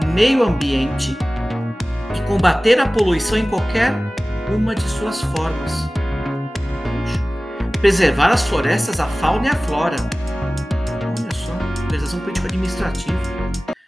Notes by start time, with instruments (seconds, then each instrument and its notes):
Already playing: brass ensemble C#4
0.01 analog synth bass A#1, brass ensemble F#3 D#4, grand piano A#3 C#4 D#4 F#4, kick
0.47 analog synth bass A#1
0.61 grand piano A#3 C#4 D#4 F#4, finger snap, kick
0.91 analog synth bass C#2
1.20 grand piano A#3 C#4 D#4 F#4, kick
1.36 analog synth bass A#1
1.50 analog synth bass A#2
1.80 analog synth bass A#1, grand piano A#3 C#4 D#4 F4, finger snap, kick
2.10 analog synth bass G#1, brass ensemble F#3 G#3 B4, grand piano G#3 B3 D#4 F#4
2.39 kick
2.85 analog synth bass G#1
2.99 grand piano G#3 B3 D#4 G#4, finger snap, kick
3.29 analog synth bass G#1
3.58 grand piano G#3 B3 D#4 F4, kick
3.74 analog synth bass G#1
3.88 analog synth bass G#2
4.17 analog synth bass G#1, grand piano G#3 B3 D#4 F4, finger snap, kick
4.47 analog synth bass B1
4.77 analog synth bass C#2, brass ensemble C#3 B3 F4, grand piano G#3 B3 C#4 F4, kick
5.22 analog synth bass C#2
5.36 grand piano G#3 B3 C#4 F4, finger snap, kick
5.66 analog synth bass D#2
5.96 grand piano G#3 B3 C#4 F4, kick
6.11 analog synth bass C#2
6.26 analog synth bass C#3
6.55 analog synth bass C#2, grand piano G#3 B3 C#4 F4, finger snap, kick
6.85 analog synth bass A#1, grand piano G#3 A#3 C#4 F4, brass ensemble G#3 A#3 C#4
7.14 kick
7.60 analog synth bass A#1
7.74 grand piano G#3 A#3 C#4 F4, finger snap, kick
8.04 analog synth bass A#1
8.33 grand piano G#3 A#3 C#4 F4, kick
8.49 analog synth bass A#1
8.64 analog synth bass A#2
8.93 analog synth bass A#1, grand piano G#3 A#3 C#4 F4, finger snap, kick
9.23 analog synth bass G#1
9.52 analog synth bass A#1, grand piano F#3 A#3 C#4 D#4, brass ensemble F#3 D#4, kick
9.68 closed hi-hat
9.98 analog synth bass A#1, closed hi-hat
10.11 grand piano F#3 A#3 C#4 D#4, finger snap, kick
10.27 closed hi-hat
10.41 analog synth bass C#2
10.57 closed hi-hat
10.71 grand piano F#3 A#3 C#4 D#4, kick
10.87 analog synth bass A#1, closed hi-hat
11.01 analog synth bass A#2
11.17 closed hi-hat
11.30 analog synth bass A#1, grand piano F#3 A#3 C#4 D#4, finger snap, kick
11.46 closed hi-hat
11.60 analog synth bass F#1, grand piano F#3 A#3 C#4 F4, brass ensemble F4 A#4
11.76 closed hi-hat
11.90 kick
12.06 closed hi-hat
12.35 analog synth bass F#1, closed hi-hat
12.49 grand piano F#3 A#3 C#4 F4, finger snap, kick
12.65 closed hi-hat
12.79 analog synth bass F#1
12.95 closed hi-hat
13.08 analog synth bass F#2, grand piano F#3 A#3 C#4 F4, kick
13.24 closed hi-hat
13.38 analog synth bass F#1
13.54 closed hi-hat
13.68 grand piano F#3 A#3 C#4 D#4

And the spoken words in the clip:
meio ambiente e combater a poluição em qualquer uma de suas formas. Puxa. Preservar as florestas, a fauna e a flora Olha só, organização político-administrativa.